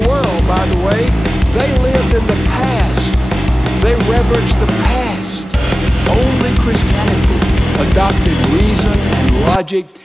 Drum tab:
CC |----------------|----------------|----------------|--------x-------|
HH |o---o---o---o---|o---o---o---o---|o---o---o---o---|o---o-----------|
SD |--o---o---o---o-|--o---o---o---o-|--o---o---o---o-|--o---o---------|
BD |o---o---o---o---|o---o---o---o---|o---o---o---o---|o---o---o-------|

CC |x---x---x---x---|x---x---x---x---|x---x---x---x---|
HH |----------------|----------------|----------------|
SD |--o---o---o---o-|--o---o---o---o-|--o---o---o---o-|
BD |o---o--oo---o--o|o---o--oo---o--o|o---o--oo---o---|